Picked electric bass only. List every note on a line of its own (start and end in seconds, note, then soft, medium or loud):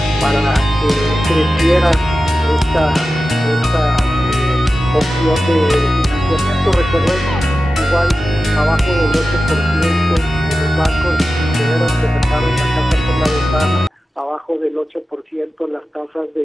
0.00 0.18 G#1 medium
0.22 0.52 G#1 medium
0.56 0.87 G#1 medium
0.91 1.21 G#1 medium
1.25 1.55 D#2 medium
1.59 1.90 C#2 medium
1.93 2.24 D#2 medium
2.27 2.58 D#2 medium
2.61 2.92 D#2 medium
2.95 3.26 D#2 medium
3.30 3.61 A#2 medium
3.64 3.95 A#1 medium
3.99 4.30 B1 medium
4.33 4.64 B1 medium
4.67 4.98 B1 medium
5.02 5.33 B1 medium
5.36 5.67 F#2 medium
5.70 6.01 B1 medium
6.39 6.70 F#1 medium
6.73 7.04 F#1 medium
7.07 7.38 F#1 medium
7.42 7.73 C#2 medium
7.75 8.07 F#1 medium
8.10 8.41 G#1 medium
8.45 8.76 G#1 medium
9.13 9.45 G#1 medium
9.48 9.79 D#2 medium
9.82 10.13 F2 medium
10.16 10.48 D#2 medium
10.50 10.82 D#2 medium
10.85 11.16 D#2 medium
11.19 11.51 D#2 medium
11.54 11.85 A#2 medium
11.88 12.19 A#1 medium
12.23 12.54 B1 medium
12.58 12.89 B1 medium
12.91 13.23 B1 medium
13.25 13.57 B1 medium
13.61 13.87 F#2 medium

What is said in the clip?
para que creciera esta, esta eh, opción de financiamiento. Recordemos, igual abajo del 8%, de los bancos de veras que sacaron la casa por la ventana, abajo del 8% las tasas de